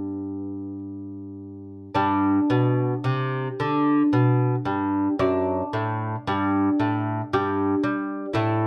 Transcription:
0.00 1.88 G2 soft
0.00 1.89 G3 soft
0.00 0.79 B3 medium
1.95 2.38 G2 medium
1.95 5.13 D4 medium
2.50 2.93 B2 medium
3.04 3.47 C3 medium
3.60 4.02 D3 medium
4.13 4.54 B2 medium
4.65 5.07 G2 medium
5.19 5.61 F#2 medium
5.19 7.27 D4 soft
5.73 6.15 A2 medium
6.27 6.68 G2 medium
6.80 7.21 A2 medium
7.33 7.74 G2 medium
7.33 8.32 G4 soft
7.83 8.25 G3 medium
8.33 8.67 A2 medium
8.33 8.67 E4 medium

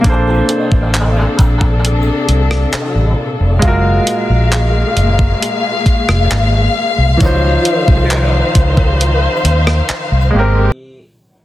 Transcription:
0.01 0.40 A#1 loud
0.01 3.59 C3 medium
0.01 3.57 A#3 medium
0.01 3.58 D4 medium
0.01 3.59 D4 medium
0.01 3.59 A4 medium
0.01 kick loud
0.01 closed hi-hat medium
0.07 3.60 A4 medium
0.07 3.61 C5 medium
0.49 closed hi-hat medium
0.72 1.25 A1 medium
0.72 kick loud
0.94 clap loud
0.94 closed hi-hat medium
1.39 2.10 A#1 medium
1.39 kick loud
1.39 closed hi-hat medium
1.61 kick medium
1.85 closed hi-hat medium
2.28 2.64 C2 loud
2.28 closed hi-hat medium
2.51 cross-stick medium
2.73 muted fingered electric bass stroke soft
2.73 clap loud
2.73 closed hi-hat medium
2.95 3.13 A1 medium
3.40 3.58 F1 medium
3.59 3.98 F#1 loud
3.59 7.17 A#2 medium
3.59 7.15 G#3 medium
3.59 7.17 G#3 medium
3.59 7.16 F4 medium
3.59 10.30 F5 medium
3.59 kick loud
3.59 closed hi-hat medium
3.65 7.18 F#4 medium
3.65 7.19 A#4 medium
4.07 closed hi-hat medium
4.30 4.83 A#1 medium
4.52 clap loud
4.52 closed hi-hat medium
4.97 5.32 F#1 medium
4.97 closed hi-hat medium
5.19 kick medium
5.42 closed hi-hat medium
5.86 muted fingered electric bass stroke soft
5.86 kick medium
5.86 closed hi-hat medium
6.09 6.26 F1 medium
6.09 cross-stick medium
6.31 6.66 G#1 medium
6.31 clap loud
6.31 closed hi-hat medium
6.98 7.16 C2 medium
7.17 7.56 C#2 loud
7.17 10.31 D#3 medium
7.17 7.25 E3 medium
7.17 10.30 C#4 medium
7.17 10.31 C5 medium
7.17 kick loud
7.17 closed hi-hat medium
7.23 10.32 F3 medium
7.23 10.31 D#4 medium
7.23 10.33 C5 medium
7.65 closed hi-hat medium
7.88 8.41 C2 medium
7.88 kick loud
8.11 clap loud
8.11 closed hi-hat medium
8.55 9.26 C#2 medium
8.55 kick loud
8.55 closed hi-hat medium
8.77 kick medium
9.01 closed hi-hat medium
9.44 9.80 D#2 medium
9.44 closed hi-hat medium
9.67 cross-stick medium
9.89 muted fingered electric bass stroke soft
9.89 clap loud
9.89 closed hi-hat medium
10.12 10.29 C2 medium
10.30 10.72 G#1 loud
10.30 10.72 C3 medium
10.30 10.72 G#3 medium
10.30 10.40 A#3 medium
10.30 10.72 A#3 medium
10.30 10.72 G4 medium
10.36 10.72 C4 medium
10.36 10.72 G4 medium
10.36 10.72 A#4 medium

